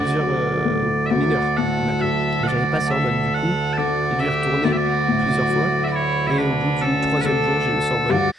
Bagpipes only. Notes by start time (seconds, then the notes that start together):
Already playing: D2 D3 D5
1.06 E5
1.10 D5
1.57 F#5
2.01 E5
2.43 F#5
2.47 D5
2.91 E5
3.34 F#5
3.73 A5
3.78 D5
4.20 E5
4.64 D5
4.72 E5
4.77 D5
5.84 E5
5.88 D5
5.96 C#5
6.27 C#5 E5
6.38 B4
6.82 A4
7.21 B4
7.26 A4
8.11 D5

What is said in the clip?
plusieurs euh, mineurs. D'accord. Mais j'avais pas Sorbonne. Du coup, j'ai dû y retourner plusieurs fois. Et au bout du troisième jour, j'ai eu Sorbonne.